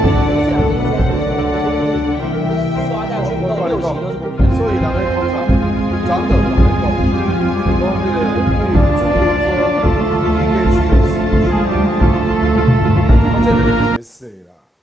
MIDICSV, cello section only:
0, 0, Header, 1, 2, 480
1, 0, Start_track
1, 0, Tempo, 544465
1, 28, Time_signature, 4, 2, 24, 8
1, 12310, End_track
2, 0, Start_track
2, 0, Title_t, "Cello section"
2, 0, Program_c, 0, 48
2, 30, Note_on_c, 0, 50, 60
2, 500, Note_off_c, 0, 50, 0
2, 511, Note_on_c, 0, 45, 61
2, 661, Note_on_c, 0, 47, 50
2, 670, Note_off_c, 0, 45, 0
2, 817, Note_on_c, 0, 48, 51
2, 822, Note_off_c, 0, 47, 0
2, 983, Note_off_c, 0, 48, 0
2, 985, Note_on_c, 0, 50, 52
2, 1949, Note_off_c, 0, 50, 0
2, 1953, Note_on_c, 0, 52, 42
2, 3365, Note_off_c, 0, 52, 0
2, 3875, Note_on_c, 0, 60, 58
2, 4799, Note_off_c, 0, 60, 0
2, 4840, Note_on_c, 0, 56, 59
2, 5786, Note_off_c, 0, 56, 0
2, 5797, Note_on_c, 0, 56, 56
2, 6266, Note_off_c, 0, 56, 0
2, 6272, Note_on_c, 0, 55, 57
2, 6427, Note_on_c, 0, 53, 52
2, 6433, Note_off_c, 0, 55, 0
2, 6586, Note_on_c, 0, 55, 57
2, 6587, Note_off_c, 0, 53, 0
2, 6749, Note_on_c, 0, 56, 62
2, 6750, Note_off_c, 0, 55, 0
2, 7709, Note_on_c, 0, 62, 63
2, 7711, Note_off_c, 0, 56, 0
2, 8665, Note_on_c, 0, 57, 65
2, 8670, Note_off_c, 0, 62, 0
2, 9621, Note_off_c, 0, 57, 0
2, 9632, Note_on_c, 0, 57, 65
2, 10102, Note_off_c, 0, 57, 0
2, 10114, Note_on_c, 0, 56, 72
2, 10267, Note_on_c, 0, 55, 63
2, 10273, Note_off_c, 0, 56, 0
2, 10429, Note_off_c, 0, 55, 0
2, 10432, Note_on_c, 0, 56, 67
2, 10585, Note_on_c, 0, 57, 68
2, 10592, Note_off_c, 0, 56, 0
2, 11529, Note_off_c, 0, 57, 0
2, 11542, Note_on_c, 0, 58, 74
2, 12310, Note_off_c, 0, 58, 0
2, 12310, End_track
0, 0, End_of_file